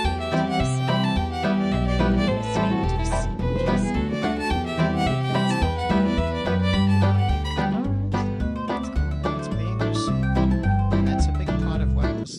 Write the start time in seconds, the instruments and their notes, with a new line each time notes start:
0.04 upright bass E2, steel-string acoustic guitar E2, fiddle G4 G5
0.20 fiddle E5
0.31 steel-string acoustic guitar E3 G3 C4 E4, five-string banjo G3 C4 E4, mandolin C4 E4 C5 G5, fiddle D5
0.48 fiddle F#5
0.60 steel-string acoustic guitar C3, upright bass C3, fiddle E5
0.76 fiddle G5
0.87 steel-string acoustic guitar E3 G3 C4 E4, five-string banjo G3 C4 E4, mandolin C4 E4 C5 G5, fiddle B5
1.03 fiddle A5
1.15 steel-string acoustic guitar E2, upright bass E2, fiddle G4 G5
1.31 fiddle F#5
1.42 steel-string acoustic guitar E3 G3 B3 E4, five-string banjo G3 B3 E4, mandolin B3 E4 B4 G5, fiddle E5
1.59 fiddle D5
1.71 upright bass B1, steel-string acoustic guitar B2, fiddle E5
1.87 fiddle D5
1.98 steel-string acoustic guitar E3 G3 B3 E4, five-string banjo G3 B3 E4, mandolin B3 E4 B4 G5, fiddle B4
2.15 fiddle D5
2.27 upright bass A1, steel-string acoustic guitar A2, fiddle A4 C5
2.43 fiddle B4
2.54 steel-string acoustic guitar E3 G3 C4 E4, five-string banjo G3 C4 E4, mandolin A3 E4 C5 G5, fiddle A4
2.70 steel-string acoustic guitar C4 E4, fiddle F#4
2.83 upright bass E1, steel-string acoustic guitar G2, fiddle G4
2.99 fiddle E4
3.10 steel-string acoustic guitar F#2, five-string banjo G3 C4 E4, mandolin A3 E4 C5 G5
3.39 upright bass E1, steel-string acoustic guitar E2, fiddle B4
3.55 fiddle C5
3.66 steel-string acoustic guitar E3 G3 B3 E4, five-string banjo G3 B3 E4, mandolin B3 E4 B4 G5, fiddle B4
3.81 steel-string acoustic guitar B3 E4, fiddle G#4
3.94 upright bass D2, steel-string acoustic guitar D3, fiddle F#4 A4
4.10 fiddle D5
4.22 steel-string acoustic guitar D3 A3 D4 F#4, mandolin A3 F#4 D5 F#5, five-string banjo A3 D4, fiddle F#5
4.38 fiddle A5
4.50 steel-string acoustic guitar E2, upright bass E2, fiddle G4 G5
4.66 fiddle E5
4.77 steel-string acoustic guitar E3 G3 C4 E4, five-string banjo G3 C4 E4, mandolin C4 E4 C5 G5, fiddle D5
4.95 fiddle F#5
5.06 upright bass C3, steel-string acoustic guitar C3, fiddle E5
5.22 fiddle G5
5.33 steel-string acoustic guitar E3 G3 C4 E4, five-string banjo G3 C4 E4, mandolin C4 E4 C5 G5, fiddle B5
5.49 steel-string acoustic guitar C4 E4, fiddle A5
5.61 upright bass E2, steel-string acoustic guitar E2, fiddle B4 G5
5.78 fiddle F#5
5.89 upright bass D2, steel-string acoustic guitar E3 G3 B3 E4, five-string banjo G3 B3 E4, mandolin B3 E4 B4 G5, fiddle E5
6.05 steel-string acoustic guitar B3 E4, fiddle D5
6.17 upright bass E2, steel-string acoustic guitar E2, fiddle E5
6.33 fiddle D5
6.45 upright bass F#2, steel-string acoustic guitar F#2, five-string banjo G3 B3 E4, mandolin B3 E4 B4 G5, fiddle B4
6.61 fiddle D5
6.73 upright bass G2, steel-string acoustic guitar G2, fiddle G4 B5
6.88 fiddle A5
7.00 steel-string acoustic guitar D3 G3 B3 G4, five-string banjo G3 B3 D4, mandolin B3 G4 D5 G5, fiddle G5
7.16 fiddle F#5
7.28 upright bass D2, steel-string acoustic guitar D3, fiddle G5
7.44 fiddle B5
7.56 steel-string acoustic guitar D3 G3 B3 G4, five-string banjo G3 B3 D4, mandolin B3 G4 D5 G5
7.72 steel-string acoustic guitar B3 G4
7.84 upright bass G1, steel-string acoustic guitar G2
8.12 steel-string acoustic guitar D3 G3 B3 G4, five-string banjo G3 B3 D4
8.40 upright bass D2, steel-string acoustic guitar B2, mandolin B4
8.56 mandolin C5
8.68 steel-string acoustic guitar C3, five-string banjo G3 B3 D4, mandolin D5
8.83 mandolin E5
8.96 upright bass D2, steel-string acoustic guitar D3, mandolin F#5
9.11 mandolin E5
9.23 steel-string acoustic guitar F#3 A3 D4 E4, five-string banjo A3 D4, mandolin D5
9.39 mandolin C5
9.51 upright bass A1, steel-string acoustic guitar A2, mandolin D5
9.67 mandolin F#4
9.79 steel-string acoustic guitar F#3 A3 D4 E4, five-string banjo A3 D4, mandolin A4
9.95 steel-string acoustic guitar D4 E4, mandolin D5
10.07 upright bass C2, steel-string acoustic guitar C3, mandolin E5
10.23 mandolin G5
10.35 steel-string acoustic guitar E3 G3 C4 E4, five-string banjo G3 C4 E4, mandolin B5
10.50 steel-string acoustic guitar C4 E4, mandolin A5
10.63 upright bass G1, steel-string acoustic guitar G2, mandolin G5
10.79 mandolin C5
10.91 steel-string acoustic guitar E3 G3 C4 E4, five-string banjo G3 C4 E4, mandolin E5
11.06 mandolin G5
11.19 upright bass D2, steel-string acoustic guitar D3, mandolin F#5
11.35 mandolin E5
11.46 upright bass B1, steel-string acoustic guitar F#3 A3 D4 E4, five-string banjo A3 D4, mandolin D5
11.62 mandolin B4
11.75 upright bass C2, steel-string acoustic guitar A2
12.01 upright bass D2, steel-string acoustic guitar F#3 A3 D4 E4, five-string banjo A3 D4
12.17 steel-string acoustic guitar D4 E4